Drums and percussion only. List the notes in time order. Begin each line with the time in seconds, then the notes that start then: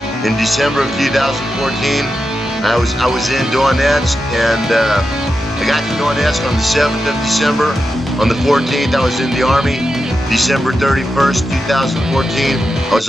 2.77 kick, crash
2.94 crash
3.08 crash
3.24 crash
3.39 snare, crash
3.55 crash
3.71 kick, crash
3.87 crash
4.02 kick, crash
4.17 crash
4.33 crash
4.48 crash
4.64 snare, crash
4.80 crash
4.95 kick, crash
5.12 crash
5.27 kick, crash
5.43 crash
5.59 crash
5.75 crash
5.90 snare, crash
6.06 crash
6.21 kick, crash
6.36 crash
6.51 kick, crash
6.67 crash
6.83 crash
6.98 crash
7.15 crash
7.31 crash
7.46 crash
7.61 crash
7.76 kick, crash
7.92 crash
8.07 snare, crash
8.23 kick, crash
8.38 kick, crash
8.53 crash
8.69 snare, crash
8.84 kick, crash
9.00 kick, crash
9.16 crash
9.32 snare, crash
9.48 kick, crash
9.64 kick, crash
9.80 crash
9.95 snare, crash
10.11 kick, crash
10.27 crash
10.42 crash
10.56 snare, crash
10.73 kick, crash
10.88 kick, crash
11.04 crash
11.20 snare, crash
11.36 kick, crash
11.52 kick, crash
11.67 crash
11.83 snare, crash
11.98 kick, crash
12.13 kick, crash
12.29 crash
12.45 snare, crash
12.60 kick, crash
12.76 kick, crash
12.92 crash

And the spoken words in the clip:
in December of 2014, I was I was in Donetsk, and uh, I got to Donetsk on the 7th of December. On the 14th, I was in the army. December 31st, 2014, I was